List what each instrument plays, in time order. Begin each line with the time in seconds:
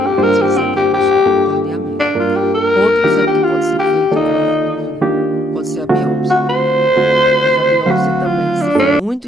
Already playing: reed electric piano G2 A#3 D4 F4 A4
0.06 tenor saxophone G4
0.18 reed electric piano G2 A#3 D4 F4 C5
0.23 tenor saxophone A#4
0.42 tenor saxophone G4
0.57 tenor saxophone C4
0.76 tenor saxophone G4
0.93 tenor saxophone G4
1.26 reed electric piano G2 A#3 D4 F4 A4
2.00 tenor saxophone D4
2.15 reed electric piano G2 A#3 D4 F4 A#4
2.19 tenor saxophone F4
2.36 tenor saxophone G4
2.54 tenor saxophone A#4
3.04 reed electric piano D#3 A#3 D4 F4 G4
3.27 tenor saxophone G4
3.44 tenor saxophone F4
3.79 tenor saxophone G4
4.11 reed electric piano D#3 A#3 F4 A4 D5
4.16 tenor saxophone D#4
5.01 reed electric piano D#3 A#3 D4 F4 G4
5.89 reed electric piano D3 A3 C4 F4 F#4
6.30 tenor saxophone F#4
6.49 tenor saxophone C5
6.96 reed electric piano D3 A3 C4 F4 F#4
7.86 reed electric piano D3 F#3 A3 C4 F5
7.91 tenor saxophone F#4
8.25 tenor saxophone F4
8.62 tenor saxophone D4
8.75 reed electric piano G2 A#3 D4 F4 A4, tenor saxophone D4